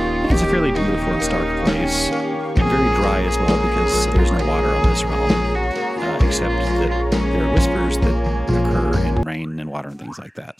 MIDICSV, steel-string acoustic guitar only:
0, 0, Header, 1, 2, 480
1, 0, Start_track
1, 0, Key_signature, -5, "minor"
1, 0, Tempo, 909091
1, 1353, Time_signature, 4, 2, 24, 8
1, 4875, End_track
2, 0, Start_track
2, 0, Title_t, "Steel-string acoustic guitar"
2, 0, Program_c, 0, 25
2, 0, Note_on_c, 0, 51, 82
2, 0, Note_on_c, 0, 58, 84
2, 0, Note_on_c, 0, 61, 92
2, 0, Note_on_c, 0, 67, 85
2, 145, Note_off_c, 0, 51, 0
2, 150, Note_off_c, 0, 58, 0
2, 151, Note_on_c, 0, 51, 70
2, 155, Note_off_c, 0, 61, 0
2, 156, Note_on_c, 0, 58, 71
2, 157, Note_off_c, 0, 67, 0
2, 162, Note_on_c, 0, 61, 72
2, 165, Note_on_c, 0, 67, 66
2, 264, Note_off_c, 0, 67, 0
2, 271, Note_on_c, 0, 67, 60
2, 272, Note_off_c, 0, 51, 0
2, 273, Note_off_c, 0, 61, 0
2, 275, Note_off_c, 0, 58, 0
2, 279, Note_on_c, 0, 61, 57
2, 285, Note_on_c, 0, 58, 48
2, 504, Note_off_c, 0, 67, 0
2, 511, Note_on_c, 0, 67, 61
2, 513, Note_off_c, 0, 61, 0
2, 519, Note_off_c, 0, 58, 0
2, 519, Note_on_c, 0, 61, 50
2, 527, Note_on_c, 0, 58, 52
2, 630, Note_off_c, 0, 58, 0
2, 631, Note_on_c, 0, 51, 64
2, 632, Note_off_c, 0, 67, 0
2, 636, Note_off_c, 0, 61, 0
2, 637, Note_on_c, 0, 58, 68
2, 643, Note_on_c, 0, 61, 75
2, 646, Note_on_c, 0, 67, 72
2, 865, Note_off_c, 0, 51, 0
2, 869, Note_off_c, 0, 58, 0
2, 871, Note_on_c, 0, 51, 89
2, 872, Note_off_c, 0, 61, 0
2, 874, Note_off_c, 0, 67, 0
2, 875, Note_on_c, 0, 58, 103
2, 878, Note_on_c, 0, 61, 87
2, 881, Note_on_c, 0, 67, 96
2, 984, Note_off_c, 0, 67, 0
2, 991, Note_on_c, 0, 67, 56
2, 992, Note_off_c, 0, 51, 0
2, 992, Note_off_c, 0, 61, 0
2, 994, Note_off_c, 0, 58, 0
2, 998, Note_on_c, 0, 61, 52
2, 1005, Note_on_c, 0, 58, 48
2, 1226, Note_off_c, 0, 67, 0
2, 1232, Note_on_c, 0, 67, 60
2, 1233, Note_off_c, 0, 61, 0
2, 1239, Note_off_c, 0, 58, 0
2, 1240, Note_on_c, 0, 61, 51
2, 1247, Note_on_c, 0, 58, 54
2, 1348, Note_on_c, 0, 46, 94
2, 1349, Note_off_c, 0, 61, 0
2, 1351, Note_off_c, 0, 58, 0
2, 1351, Note_on_c, 0, 53, 96
2, 1352, Note_off_c, 0, 67, 0
2, 1353, Note_on_c, 0, 56, 97
2, 1355, Note_on_c, 0, 61, 94
2, 1358, Note_on_c, 0, 65, 94
2, 1583, Note_off_c, 0, 53, 0
2, 1588, Note_off_c, 0, 56, 0
2, 1590, Note_on_c, 0, 53, 61
2, 1591, Note_off_c, 0, 46, 0
2, 1594, Note_off_c, 0, 61, 0
2, 1594, Note_on_c, 0, 56, 67
2, 1596, Note_off_c, 0, 65, 0
2, 1600, Note_on_c, 0, 61, 70
2, 1603, Note_on_c, 0, 65, 70
2, 1827, Note_off_c, 0, 53, 0
2, 1831, Note_off_c, 0, 56, 0
2, 1831, Note_on_c, 0, 46, 77
2, 1832, Note_off_c, 0, 61, 0
2, 1834, Note_off_c, 0, 65, 0
2, 1834, Note_on_c, 0, 53, 77
2, 1837, Note_on_c, 0, 56, 76
2, 1839, Note_on_c, 0, 61, 90
2, 1840, Note_on_c, 0, 65, 87
2, 2061, Note_off_c, 0, 53, 0
2, 2066, Note_off_c, 0, 56, 0
2, 2068, Note_on_c, 0, 53, 73
2, 2071, Note_off_c, 0, 61, 0
2, 2072, Note_off_c, 0, 46, 0
2, 2073, Note_on_c, 0, 56, 83
2, 2076, Note_off_c, 0, 65, 0
2, 2078, Note_on_c, 0, 61, 82
2, 2083, Note_on_c, 0, 65, 83
2, 2179, Note_off_c, 0, 65, 0
2, 2186, Note_on_c, 0, 65, 62
2, 2188, Note_off_c, 0, 61, 0
2, 2190, Note_off_c, 0, 53, 0
2, 2193, Note_off_c, 0, 56, 0
2, 2194, Note_on_c, 0, 61, 51
2, 2200, Note_on_c, 0, 56, 53
2, 2421, Note_off_c, 0, 65, 0
2, 2427, Note_on_c, 0, 65, 55
2, 2428, Note_off_c, 0, 61, 0
2, 2434, Note_off_c, 0, 56, 0
2, 2434, Note_on_c, 0, 61, 54
2, 2441, Note_on_c, 0, 56, 42
2, 2545, Note_off_c, 0, 56, 0
2, 2546, Note_on_c, 0, 53, 66
2, 2550, Note_off_c, 0, 65, 0
2, 2551, Note_off_c, 0, 61, 0
2, 2552, Note_on_c, 0, 56, 71
2, 2557, Note_on_c, 0, 61, 71
2, 2561, Note_on_c, 0, 65, 66
2, 2784, Note_off_c, 0, 53, 0
2, 2786, Note_on_c, 0, 46, 85
2, 2788, Note_off_c, 0, 56, 0
2, 2790, Note_off_c, 0, 61, 0
2, 2790, Note_on_c, 0, 53, 99
2, 2791, Note_off_c, 0, 65, 0
2, 2794, Note_on_c, 0, 56, 94
2, 2796, Note_on_c, 0, 61, 87
2, 2798, Note_on_c, 0, 65, 103
2, 2908, Note_off_c, 0, 61, 0
2, 2910, Note_off_c, 0, 46, 0
2, 2912, Note_off_c, 0, 53, 0
2, 2913, Note_off_c, 0, 56, 0
2, 2914, Note_on_c, 0, 61, 59
2, 2915, Note_off_c, 0, 65, 0
2, 2921, Note_on_c, 0, 56, 47
2, 3147, Note_off_c, 0, 61, 0
2, 3147, Note_on_c, 0, 65, 63
2, 3153, Note_on_c, 0, 61, 52
2, 3154, Note_off_c, 0, 56, 0
2, 3160, Note_on_c, 0, 56, 48
2, 3264, Note_off_c, 0, 56, 0
2, 3264, Note_on_c, 0, 46, 94
2, 3267, Note_off_c, 0, 61, 0
2, 3269, Note_on_c, 0, 53, 102
2, 3270, Note_off_c, 0, 65, 0
2, 3270, Note_on_c, 0, 56, 96
2, 3273, Note_on_c, 0, 61, 95
2, 3276, Note_on_c, 0, 65, 92
2, 3496, Note_off_c, 0, 53, 0
2, 3502, Note_off_c, 0, 56, 0
2, 3503, Note_on_c, 0, 53, 63
2, 3508, Note_off_c, 0, 61, 0
2, 3509, Note_off_c, 0, 46, 0
2, 3509, Note_on_c, 0, 56, 64
2, 3511, Note_off_c, 0, 65, 0
2, 3514, Note_on_c, 0, 61, 63
2, 3518, Note_on_c, 0, 65, 66
2, 3746, Note_off_c, 0, 53, 0
2, 3747, Note_off_c, 0, 56, 0
2, 3748, Note_on_c, 0, 46, 76
2, 3749, Note_off_c, 0, 61, 0
2, 3752, Note_off_c, 0, 65, 0
2, 3752, Note_on_c, 0, 53, 82
2, 3754, Note_on_c, 0, 56, 75
2, 3755, Note_on_c, 0, 61, 82
2, 3759, Note_on_c, 0, 65, 77
2, 3981, Note_off_c, 0, 53, 0
2, 3988, Note_on_c, 0, 53, 71
2, 3989, Note_off_c, 0, 56, 0
2, 3990, Note_off_c, 0, 46, 0
2, 3991, Note_off_c, 0, 61, 0
2, 3995, Note_on_c, 0, 56, 69
2, 3996, Note_off_c, 0, 65, 0
2, 3998, Note_on_c, 0, 61, 63
2, 4004, Note_on_c, 0, 65, 79
2, 4102, Note_off_c, 0, 65, 0
2, 4108, Note_on_c, 0, 65, 51
2, 4110, Note_off_c, 0, 53, 0
2, 4110, Note_off_c, 0, 61, 0
2, 4114, Note_off_c, 0, 56, 0
2, 4117, Note_on_c, 0, 61, 56
2, 4122, Note_on_c, 0, 56, 54
2, 4343, Note_off_c, 0, 65, 0
2, 4349, Note_on_c, 0, 65, 53
2, 4350, Note_off_c, 0, 61, 0
2, 4357, Note_off_c, 0, 56, 0
2, 4357, Note_on_c, 0, 61, 52
2, 4364, Note_on_c, 0, 56, 47
2, 4468, Note_off_c, 0, 56, 0
2, 4469, Note_on_c, 0, 53, 70
2, 4471, Note_off_c, 0, 65, 0
2, 4473, Note_off_c, 0, 61, 0
2, 4474, Note_on_c, 0, 56, 63
2, 4479, Note_on_c, 0, 61, 64
2, 4484, Note_on_c, 0, 65, 80
2, 4708, Note_off_c, 0, 53, 0
2, 4711, Note_off_c, 0, 56, 0
2, 4711, Note_on_c, 0, 46, 77
2, 4712, Note_off_c, 0, 61, 0
2, 4714, Note_on_c, 0, 53, 86
2, 4715, Note_off_c, 0, 65, 0
2, 4718, Note_on_c, 0, 56, 87
2, 4719, Note_on_c, 0, 61, 87
2, 4721, Note_on_c, 0, 65, 81
2, 4828, Note_off_c, 0, 65, 0
2, 4832, Note_off_c, 0, 46, 0
2, 4834, Note_off_c, 0, 53, 0
2, 4834, Note_on_c, 0, 65, 62
2, 4835, Note_off_c, 0, 56, 0
2, 4836, Note_off_c, 0, 61, 0
2, 4843, Note_on_c, 0, 61, 53
2, 4849, Note_on_c, 0, 56, 55
2, 4875, Note_off_c, 0, 56, 0
2, 4875, Note_off_c, 0, 61, 0
2, 4875, Note_off_c, 0, 65, 0
2, 4875, End_track
0, 0, End_of_file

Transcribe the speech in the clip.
It's a fairly beautiful and stark place. Very dry as well because there's no water on this realm, uh, except that there are whispers that occur in rain and water and things like that.